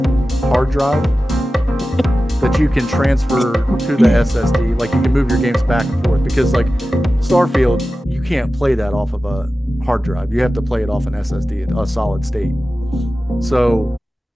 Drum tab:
HH |--o---o---o---o-|--o---o---o---o-|--o---o---o---o-|--o---o---o---o-|
SD |----r--r----r---|----r--r----r---|----r--r----r---|----r--r----r---|
BD |o---o---o---o---|o---o---o---o---|o---o---o---o---|o---o---o---o---|

HH |------o---o---o-|--o---o---o---o-|--o---o---o---o-|
SD |----------------|----------------|----------------|
BD |----------------|----------------|----------------|